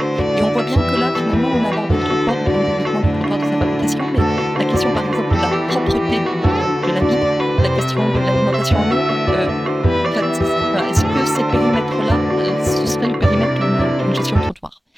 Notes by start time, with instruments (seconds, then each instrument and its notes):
Already playing: cello D3
0.00 steel-string acoustic guitar E3 A3 D4 F#4, fiddle C5, bodhran
0.18 steel-string acoustic guitar D2 A2 E3 A3 D4 F#4, fiddle D5, bodhran
0.38 steel-string acoustic guitar E3 A3 D4 F#4, bodhran
0.57 steel-string acoustic guitar E3 A3 D4 F#4, fiddle E5, bodhran
0.75 steel-string acoustic guitar E3 G3 B3 G4, cello E3, fiddle E5, bodhran
0.96 steel-string acoustic guitar G3 B3 G4, bodhran
1.14 steel-string acoustic guitar E3 G3 B3 G4, fiddle A4, bodhran
1.32 steel-string acoustic guitar E3 G3 B3 G4, fiddle B4, bodhran
1.52 steel-string acoustic guitar E3 G3 B3 G4, bodhran
1.71 steel-string acoustic guitar G3 B3 G4, fiddle G4, bodhran
1.89 steel-string acoustic guitar D2 A2 E3 A3 D4 F#4, cello D3, fiddle A4, bodhran
2.10 steel-string acoustic guitar E3 A3 D4 F#4, bodhran
2.28 steel-string acoustic guitar E3 A3 D4 F#4, fiddle C5, bodhran
2.46 steel-string acoustic guitar D2 A2 E3 A3 D4 F#4, fiddle D5, bodhran
2.66 steel-string acoustic guitar E3 A3 D4 F#4, bodhran
2.84 steel-string acoustic guitar E3 A3 D4 F#4, fiddle A4, bodhran
3.02 steel-string acoustic guitar D2 A2 F#3 A3 D4 E4, cello D3, fiddle D4, bodhran
3.23 steel-string acoustic guitar F#3 A3 D4 E4, bodhran
3.42 steel-string acoustic guitar F#3 A3 D4 E4, bodhran
3.60 steel-string acoustic guitar D2 A2 F#3 A3 D4 E4, bodhran
3.81 steel-string acoustic guitar F#3 A3 D4 E4, bodhran
3.99 steel-string acoustic guitar F#3 A3 D4 E4, hammered dulcimer F#4, fiddle F#4, bodhran
4.08 bodhran
4.16 steel-string acoustic guitar D2 A2 E3 A3 D4 F#4, cello D3, hammered dulcimer A4, fiddle A4, bodhran
4.37 steel-string acoustic guitar E3 A3 D4 F#4, hammered dulcimer B4, bodhran
4.55 steel-string acoustic guitar E3 A3 D4 F#4, hammered dulcimer C5, fiddle C5, bodhran
4.73 steel-string acoustic guitar D2 A2 E3 A3 D4 F#4, hammered dulcimer D5, fiddle D5, bodhran
4.94 steel-string acoustic guitar E3 A3 D4 F#4, hammered dulcimer C5, fiddle C5, bodhran
5.12 steel-string acoustic guitar E3 A3 D4 F#4, fiddle B4, bodhran
5.30 steel-string acoustic guitar E3 G3 B3 G4, cello E3, hammered dulcimer A4, fiddle A4, bodhran
5.50 steel-string acoustic guitar G3 B3 G4, hammered dulcimer G4, fiddle G4, bodhran
5.68 steel-string acoustic guitar E3 G3 B3 G4, hammered dulcimer F#4, fiddle F#4, bodhran
5.87 steel-string acoustic guitar E3 G3 B3 G4, hammered dulcimer G4, fiddle G4, bodhran
6.08 steel-string acoustic guitar E3 G3 B3 G4, bodhran
6.25 steel-string acoustic guitar G3 B3 G4, hammered dulcimer F#4, fiddle F#4, bodhran
6.43 steel-string acoustic guitar D2 A2 E3 A3 D4 F#4, cello D3, hammered dulcimer A4, fiddle A4, bodhran
6.64 steel-string acoustic guitar E3 A3 D4 F#4
6.81 steel-string acoustic guitar E3 A3 D4 F#4, hammered dulcimer C5, fiddle C5, bodhran
7.00 steel-string acoustic guitar D2 A2 E3 A3 D4 F#4, fiddle D5, hammered dulcimer D5, bodhran
7.21 steel-string acoustic guitar E3 A3 D4 F#4, bodhran
7.39 steel-string acoustic guitar E3 A3 D4 F#4, hammered dulcimer B4, fiddle B4, bodhran
7.57 steel-string acoustic guitar C3 E3 G3 C4 G4, cello C3, hammered dulcimer C5, fiddle C5, bodhran
7.77 steel-string acoustic guitar G3 C4 G4, fiddle E5, bodhran
7.95 steel-string acoustic guitar E3 G3 C4 G4, hammered dulcimer B4, fiddle B4, bodhran
8.14 steel-string acoustic guitar C3 E3 G3 C4 G4, hammered dulcimer C5, fiddle C5, bodhran
8.34 steel-string acoustic guitar E3 G3 C4 G4, bodhran
8.51 steel-string acoustic guitar G3 C4 G4, hammered dulcimer E5, fiddle E5, bodhran
8.62 bodhran
8.70 steel-string acoustic guitar D2 A2 E3 A3 D4 F#4, cello D3, fiddle F#5, hammered dulcimer F#5, bodhran
8.90 steel-string acoustic guitar E3 A3 D4 F#4, hammered dulcimer E5, fiddle E5, bodhran
9.03 hammered dulcimer E5
9.08 steel-string acoustic guitar E3 A3 D4 F#4, bodhran
9.14 hammered dulcimer E5
9.26 steel-string acoustic guitar D2 A2 E3 A3 D4 F#4, hammered dulcimer D5, fiddle D5, bodhran
9.46 steel-string acoustic guitar E3 A3 D4 F#4, hammered dulcimer E5, fiddle E5, bodhran
9.65 steel-string acoustic guitar E3 A3 D4 F#4, hammered dulcimer C5, fiddle C5, bodhran
9.83 steel-string acoustic guitar E3 G3 B3 G4, cello E3, hammered dulcimer B4, fiddle B4, bodhran
10.03 steel-string acoustic guitar G3 B3 G4, hammered dulcimer D5, fiddle D5, bodhran
10.21 steel-string acoustic guitar E3 G3 B3 G4, hammered dulcimer E5, fiddle E5, bodhran
10.40 steel-string acoustic guitar E3 G3 B3 G4, hammered dulcimer E5, fiddle E5, bodhran
10.60 steel-string acoustic guitar E3 G3 B3 G4, hammered dulcimer A4, bodhran
10.78 steel-string acoustic guitar G3 B3 G4, hammered dulcimer G4, fiddle G4, bodhran
10.96 steel-string acoustic guitar D2 A2 E3 A3 D4 F#4, cello D3, hammered dulcimer A4, fiddle A4, bodhran
11.10 hammered dulcimer A4
11.17 steel-string acoustic guitar E3 A3 D4 F#4, bodhran
11.23 hammered dulcimer A4
11.35 steel-string acoustic guitar E3 A3 D4 F#4, hammered dulcimer C5, fiddle C5, bodhran
11.50 steel-string acoustic guitar A3 D4 F#4, fiddle E5, bodhran
11.54 steel-string acoustic guitar D2 A2 E3, fiddle D5, hammered dulcimer D5
11.73 steel-string acoustic guitar E3 A3 D4 F#4, fiddle B4, hammered dulcimer B4, bodhran
11.91 steel-string acoustic guitar E3 A3 D4 F#4, fiddle C5, hammered dulcimer C5, bodhran
12.02 fiddle C5
12.10 steel-string acoustic guitar D2 A2 E3 A3 D4 F#4, cello D3, fiddle D5, hammered dulcimer D5, bodhran
12.30 steel-string acoustic guitar E3 A3 D4 F#4, bodhran
12.48 steel-string acoustic guitar E3 A3 D4 F#4, bodhran
12.66 steel-string acoustic guitar D2 A2 E3 A3 D4 F#4, bodhran
12.86 steel-string acoustic guitar E3 A3 D4 F#4, bodhran
13.04 steel-string acoustic guitar E3 A3 D4 F#4, bodhran
13.14 bodhran
13.22 steel-string acoustic guitar C3 E3 G3 D4 E4, cello C3, fiddle D5, hammered dulcimer D5, bodhran
13.43 steel-string acoustic guitar G3 D4 E4, bodhran
13.60 steel-string acoustic guitar E3 G3 D4 E4, fiddle E5, hammered dulcimer E5
13.73 fiddle E5
13.79 steel-string acoustic guitar C3 E3 G3 D4 E4, hammered dulcimer D5, fiddle D5, bodhran
13.98 steel-string acoustic guitar E3 G3 D4 E4, hammered dulcimer C5, fiddle C5
14.17 steel-string acoustic guitar G3 D4 E4, hammered dulcimer B4, fiddle B4, bodhran
14.35 steel-string acoustic guitar D2 A2 D3 A3 D4 F#4, cello D3, hammered dulcimer A4, fiddle A4, bodhran
14.46 bodhran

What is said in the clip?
Mmh. Et on voit bien que là, finalement, on a abordé le trottoir du point de vue uniquement du trottoir de sa fabrication, mais la question, par exemple, de la propreté euh, de la ville, la question de l'alimentation en eau, euh, voilà, est-ce que ces périmètres-là, euh, ce serait le périmètre d'une gestion de trottoir?